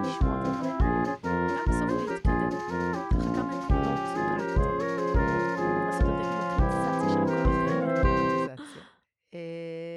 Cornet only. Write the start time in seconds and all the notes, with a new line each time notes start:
Already playing: G4
0.22 F4
0.62 E4
0.81 G#4
1.06 G#4
1.25 A#4
1.67 A#4
1.89 C5
2.07 A#4
2.26 G#4
2.51 G#4
2.70 A#4
2.94 G4
3.13 F4
3.70 G4
4.15 G#4
4.38 A#4
4.57 C5
4.79 C#5
4.97 C5
5.15 A#4
5.57 G#4
6.00 F4
6.59 G4
7.01 G#4
7.26 A#4
7.45 C5
7.66 C#5
7.81 F5
7.86 E5
8.04 C5